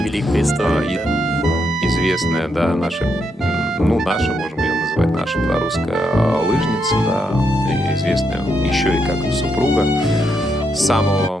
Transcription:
0.07 C2
0.13 B1
0.17 C2
0.22 C#2
0.26 D2 D3 F3 B3 F4
0.48 F5
0.58 D5
0.65 D2 D3 F3 B3 F4
0.87 E5
1.04 D2 D3 F3 B3 F4 F5
1.24 D2
1.28 C#2
1.33 D2
1.38 D#2
1.43 E2 E3 G#3 B3 G#4 B5
1.82 B1 B2 E3 G#3 B3 G#4
2.21 E2 E3 G#3 B3 G#4
2.42 D#2
2.46 D2
2.51 D#2
2.57 E2
2.61 F2 F3 A3 C4 A4
2.83 F5
2.92 D5
3.01 C2 C3 F3 A3 C4 A4
3.21 E5
3.40 F2 F3 A3 C4 A4 F5
3.79 D#2 D#3 F#3 B3 D#4 A4
3.99 A5
4.10 F#5
4.18 D#2 D#3 F#3 B3 D#4 A4
4.38 G#5
4.57 D#2 D#3 F#3 B3 D#4 A4 A5
4.96 E2 E3 B3 D4 G#4
5.17 E5
5.26 C5
5.34 B1 B2 E3 B3 D4 G#4
5.54 D5
5.74 E2 E3 B3 D4 G#4 E5
5.94 A4
6.13 A1 A2 E3 A3 C4 A4
6.32 A5
6.51 E1 E2 E3 A3 C4 A4
6.61 B5
6.81 C6
6.90 A1 A2 E3 A3 C4 A4 G#5
7.00 A5
7.10 A5
7.28 C2 C3 D3 G3 C4 E4 A5
7.68 G1 G2 D3 G3 C4 G5
7.72 E4
7.90 E5
8.06 C2 C3 D3 G3 C4 E4
8.29 F5
8.45 C2 C3 D#3 G#3 C4 D#5
8.49 F4
8.68 G5
8.84 C2 C3 D#3 G#3 C4 G#5
8.88 F4
9.06 F5
9.23 C2 C3 D#3 G#3 C4 F4 D#5
9.44 F5
9.62 D2 D3 F#3 A3 F#4 F#5
9.83 F#5
10.01 A1 A2 D3 F#3 A3 F#4 E5
10.22 D5
10.39 D2 D3 F#3 A3 F#4
10.60 E5
10.79 G1 G2 D3 G3 C4 D5
10.83 G4
11.17 G1 G2 D3 G3 B3 G4 G5

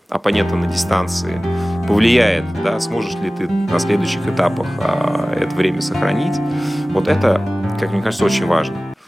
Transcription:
0.31 F2 F3 A3 D#4 G4
0.70 D#4
0.89 F2
1.28 A3
1.43 F2 G4
1.83 A3
1.99 D3
2.38 D#3
2.55 E3 A#3 D4 G4
2.93 G4
3.10 F3
3.49 G3
3.68 A2 F3 C4 C#4 G4
4.05 C#4
4.24 C3
4.63 C#3
4.80 D3 F3 C4 D4 F4
5.21 D4
5.37 D3
5.77 C4
5.94 D3 F4
6.33 C4
6.51 D#3
6.89 F3
7.07 G2 G3 A#3 D4 F4
7.46 D4
7.63 A2
8.01 A#2
8.19 C3 G3 A#3 E4 A4
8.59 E4
8.75 C3

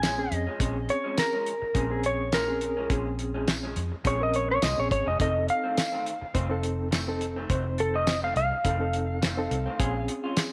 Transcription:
Already playing: A#1 G#5
0.02 A#2 F3 G#3 C#4, snare, closed hi-hat, tambourine
0.18 C4 C#4 G#4, muted clean electric guitar stroke
0.31 F2 D#5, muted clean electric guitar stroke, closed hi-hat
0.47 F3 G#3 C#4
0.60 A#1 A#2 F3 G#3 C4 C#4 G#4, kick, closed hi-hat
0.76 muted clean electric guitar stroke
0.89 C#5, muted clean electric guitar stroke, closed hi-hat
1.04 F3 G#3 C#4
1.18 A#4, muted clean electric guitar stroke, snare, closed hi-hat, tambourine
1.33 F3 G#3 C#4
1.46 closed hi-hat
1.62 muted clean electric guitar stroke, muted fingered electric bass stroke
1.74 A#1 A#2 F3 G#3 C4 C#4 G#4, kick, closed hi-hat
1.90 C4 C#4 G#4, muted clean electric guitar stroke
2.03 C#5, muted clean electric guitar stroke, closed hi-hat
2.32 A#2 F3 G#3 C#4 A#4, snare, closed hi-hat, tambourine
2.47 C4 C#4 G#4, muted clean electric guitar stroke
2.61 muted clean electric guitar stroke, closed hi-hat
2.77 F3 G#3 C#4
2.90 A#1 A#2 F3 G#3 C4 C#4 G#4, kick, closed hi-hat
3.06 muted clean electric guitar stroke
3.19 muted clean electric guitar stroke, closed hi-hat
3.34 F3 G#3 C#4
3.48 muted clean electric guitar stroke, snare, closed hi-hat, tambourine
3.63 F3 G#3 C#4
3.76 F2, closed hi-hat
3.92 muted clean electric guitar stroke, muted fingered electric bass stroke
4.04 A#1 A#2 F3 G#3 C4 C#4 G#4 C#5, kick, closed hi-hat
4.20 C4 C#4 A#4 D#5, muted clean electric guitar stroke
4.33 C#5, muted clean electric guitar stroke, closed hi-hat
4.51 C#5
4.62 C2 A#2 F3 G#3 C#4 D#5, snare, closed hi-hat, tambourine
4.78 A#1 C4 C#4 G#4 C#5, muted clean electric guitar stroke
4.90 G#1 C#5, muted clean electric guitar stroke, kick, closed hi-hat
5.06 F1 F3 G#3 C#4 D#5
5.19 F1 F2 D#3 A3 C4 D#4 A4 D#5, kick, closed hi-hat
5.35 muted clean electric guitar stroke
5.48 F5, muted clean electric guitar stroke, closed hi-hat
5.64 D#3 A3 C4
5.77 muted clean electric guitar stroke, snare, closed hi-hat, tambourine
5.92 D#3 A3 C4
6.06 closed hi-hat
6.21 muted clean electric guitar stroke, muted fingered electric bass stroke
6.34 F1 F2 D#3 A3 C4 D#4 C5, kick, closed hi-hat
6.50 C4 D#4 A4, muted clean electric guitar stroke
6.63 muted clean electric guitar stroke, closed hi-hat
6.91 F2 D#3 A3 C4, snare, closed hi-hat, tambourine
7.07 C4 D#4 A4, muted clean electric guitar stroke
7.21 muted clean electric guitar stroke, closed hi-hat
7.36 D#3 A3 C4
7.49 F1 F2 D#3 A3 C4 D#4 C5, kick, closed hi-hat
7.65 muted clean electric guitar stroke
7.78 A4, muted clean electric guitar stroke, closed hi-hat
7.94 D#3 A3 C4 D#5
8.07 muted clean electric guitar stroke, snare, closed hi-hat, tambourine
8.22 D#3 A3 C4 F5
8.36 C2 F5, closed hi-hat
8.51 muted clean electric guitar stroke, muted fingered electric bass stroke
8.64 F1 F2 D#3 A3 C4 D#4 A4, kick, closed hi-hat
8.80 C4 D#4 A4, muted clean electric guitar stroke
8.93 muted clean electric guitar stroke, closed hi-hat
9.22 F2 D#3 A3 C4, snare, closed hi-hat, tambourine
9.37 C4 D#4 A4, muted clean electric guitar stroke
9.51 C2, muted clean electric guitar stroke, closed hi-hat
9.66 D#3 A3 C4
9.79 A#1 A#2 G#3 C4 C#4 F4 G#4, kick, closed hi-hat
9.95 muted clean electric guitar stroke
10.08 muted clean electric guitar stroke, closed hi-hat
10.24 G#3 C#4 F4
10.37 muted clean electric guitar stroke, snare, closed hi-hat, tambourine

